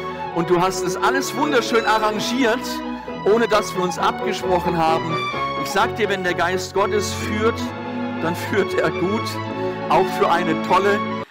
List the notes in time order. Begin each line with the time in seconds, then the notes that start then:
Already playing: E1 E2 F#3 F#4 A4 C#5 C#6
0.11 A5
0.23 G#5
0.34 D#2 F#3 F#4 B4 F#5
1.01 A5
1.12 B5
1.23 C#2 C#3 A3 E4 A4 C#5 C#6
1.46 D#6
1.68 A3 F#4 A4 C#5 E6
1.91 D#5
2.03 A5
2.13 B1 B2 B3 E4 G#4 E5 B5
2.60 D#4 B4 D#5
2.84 B3 G#5
2.97 A5
3.06 E1 E2 B3 G#4 B4 E5 B5
3.30 B3 G#4 B4 E5
3.52 E1 E2 F#3 F#4 A4 C#5 C#6
3.74 F#3 F#4 A4 C#5 A5
3.87 G#5
3.97 D#2 F#3 F#4 B4 F#5
4.19 F#3 F#4 B4
4.41 D#2 F#3 F#4 B4 A5
4.64 F#3 F#4 B4 G#5
4.76 A5
4.86 B1 B2 G#3 F#4 G#4 D5 B5
5.10 G#3 F#4 G#4 D5 D6
5.32 C#2 C#3 G#3 F4 G#4 C#5 C#6
5.55 G#3 F4 G#4 C#5
5.69 G#5
5.79 F#1 F#2 F#3 F#4 A4 C#5 F#5
6.04 F#3 F#4 A4 C#5
6.27 F#1 F#2 F#3 F#4 A4 C#5
6.51 F#3 F#4 A4 C#5
6.75 F#1 F#2 A3 F#4 A4 C#5 C#6
7.11 D6
7.21 B3 E4 C#6
7.56 B5
7.65 G#1 G#2 F4 G#4 C#5 A5
8.01 G#5
8.12 A5
8.44 B5
8.56 F#1 F#2 A3 F#4 A4 C#5 C#6
8.91 D6
9.02 G#1 G#2 E4 C#6
9.35 B5
9.45 A1 A2 C#4 F#4 A4 C#5 A5
9.81 G#5
9.89 C#4 F#5 A5
10.24 B5
10.33 A1 A2 C#4 E4 A4 C#5 C#6
10.68 D6
10.77 A1 A2 F#4 A4 C#5 C#6
11.13 B5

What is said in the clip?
Und du hast es alles wunderschön arrangiert, ohne dass wir uns abgesprochen haben. Ich sag dir, wenn der Geist Gottes führt, dann führt er gut, auch für eine tolle,